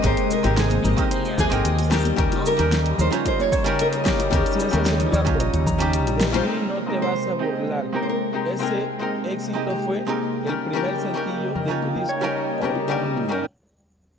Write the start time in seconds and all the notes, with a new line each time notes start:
Already playing: C3 G#3 A#3 G4 A#4 C5 D#5 D#6
0.02 G#1 G#3 C4 D#4 G4 A#4, kick, closed hi-hat, shaker
0.07 C5
0.17 closed hi-hat, shaker
0.31 A#4, shaker
0.43 G#1 G#3 C4 D#4 G4 A#4, closed hi-hat, high bongo, shaker
0.57 G#4 C5, snare, closed hi-hat, shaker
0.71 closed hi-hat, high conga
0.84 G#1 G4 A#4, high bongo, low conga, shaker
0.96 G#3 C4 D#4 G4 D#5, kick, closed hi-hat, high conga, shaker
1.11 C5, closed hi-hat, shaker
1.25 shaker
1.38 D#2 G4 G#4, kick, high bongo, low conga, shaker
1.50 G#1 G#3 C4 D#4 A#4 G5, closed hi-hat, shaker
1.65 D#2, closed hi-hat, shaker
1.79 closed hi-hat, high bongo, shaker
1.90 C#3 G3 C#4 D#4 G4 A#4, snare, shaker
2.05 closed hi-hat, high conga, shaker
2.16 D#2 G3 C#4 D#4 G4 A#4, kick, closed hi-hat, shaker
2.32 closed hi-hat, high bongo, shaker
2.46 A#4, shaker
2.57 D#2 G3 C#4 D#4 A#4, closed hi-hat, shaker
2.72 snare, closed hi-hat, high bongo, shaker
2.86 closed hi-hat
2.98 D#2 A#4 C5, low conga, shaker
3.10 G3 C#4 D#4 F4 C#5, closed hi-hat, shaker
3.25 C5, kick, closed hi-hat, high bongo, shaker
3.40 C#5, high conga, shaker
3.52 C5 C#5, kick, shaker
3.64 G3 C#4 D#4 A#4, closed hi-hat, high bongo, shaker
3.79 A#4 D#5, closed hi-hat, shaker
3.93 G#4, closed hi-hat, shaker
4.04 G3 C#4 D#4 G4 A#4, kick, snare, high conga, shaker
4.08 F4
4.19 closed hi-hat, high bongo, shaker
4.31 D#2 G3 C#4 D#4 A#4, kick, closed hi-hat, shaker
4.35 G4
4.46 closed hi-hat, shaker
4.60 high bongo, shaker
4.71 D#2 G3 C#4 D#4 A#4, closed hi-hat, shaker
4.86 D#5, snare, closed hi-hat, shaker
5.00 closed hi-hat, high conga, shaker
5.12 D#2 C#5, high bongo, low conga, shaker
5.25 G3 C#4 D#4 F4 C#5, kick, closed hi-hat, high conga, shaker
5.40 A#1 D#5, closed hi-hat, shaker
5.53 D#2, closed hi-hat, high bongo, shaker
5.66 A#5, kick, low conga, shaker
5.78 G3 C#4 D#4 G4, closed hi-hat, shaker
5.93 closed hi-hat, shaker
6.07 A#1, closed hi-hat, high bongo, shaker
6.20 snare, shaker
6.32 G3 C#4 D#4 F4 C5, closed hi-hat, high conga, shaker
6.45 C3 G#3 A#3 C4 D#4 G4 A#4 G5, shaker
6.61 shaker
6.86 G#3 C4 D#4 G4 A#4
7.02 C5
7.28 shaker
7.39 G#3 C4 D#4 G4 D#5
7.55 shaker
7.69 shaker
7.81 shaker
7.92 G#3 C4 D#4 G4 A#4
8.03 C5
8.09 A#4
8.33 G#3 C4 D#4 G4 A#4, shaker
8.48 shaker
8.59 G#3 C4 D#4 G#4 A#4 G5
8.76 shaker
8.89 shaker
8.99 G#3 C4 D#4 A#4 G5
9.15 shaker
9.42 shaker
9.53 G#3 C4 D#4 G4 D#5
9.68 G4, shaker
9.82 shaker
9.95 shaker
10.07 G#3 C4 D#4 G4 A#4
10.22 shaker
10.35 shaker
10.46 C#3 G3 C#4 D#4 A#4, shaker
10.62 shaker
10.73 G3 C#4 D#4 G4 A#4
10.88 high bongo, shaker
11.02 shaker
11.14 G3 C#4 D#4 A#4
11.29 high bongo, shaker
11.55 A#4, low conga, shaker
11.68 G3 C#4 D#4 F4 C#5, shaker
11.83 high bongo, shaker
11.96 high conga, shaker
12.09 C#5, shaker
12.21 G3 C#4 D#4 A#4, high bongo
12.36 D#5, shaker
12.50 shaker
12.61 G3 C#4 D#4 G4 A#4, high conga, shaker
12.75 high bongo, shaker
12.88 G3 C#4 D#4 A#4, shaker
13.04 shaker
13.17 high bongo, shaker
13.29 G3 C#4 D#4 A#4, shaker
13.43 D#5, shaker